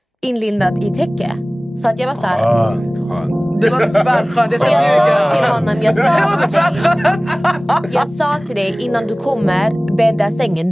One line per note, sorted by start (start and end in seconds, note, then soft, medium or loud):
0.58 1.93 C#3 medium
0.58 1.93 F3 medium
0.58 1.94 G#3 medium
0.58 1.95 A#3 medium
0.64 1.95 F4 medium
2.49 3.28 C#3 medium
2.49 3.27 F3 medium
2.49 3.29 G#3 medium
2.49 3.30 A#3 medium
2.54 3.30 F4 medium
3.27 4.62 D#3 medium
3.27 4.62 F3 medium
3.27 4.63 A3 medium
3.27 4.63 C4 medium
3.32 4.64 F4 medium
5.57 6.59 D#3 medium
5.57 6.60 F3 medium
5.57 6.60 A3 medium
5.57 6.61 C4 medium
5.62 6.62 F4 medium
6.74 8.08 C#3 medium
6.74 8.09 F3 medium
6.74 8.09 G#3 medium
6.74 8.10 A#3 medium
6.79 8.11 F4 medium
8.69 8.89 F4 medium
8.69 8.88 G#4 medium
8.88 9.25 A#4 medium
8.88 9.25 C#5 medium
9.26 9.63 A#4 medium
9.41 10.57 D#3 medium
9.41 10.57 F3 medium
9.41 10.57 A3 medium
9.45 10.57 C4 medium
9.45 10.57 F4 medium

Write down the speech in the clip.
inlindad i täcke. Så att jag var så här, Skönt, skönt. Det låter tvärskönt. Jag jag sa till honom, jag sa till dig, jag sa till dig innan du kommer bädda sängen.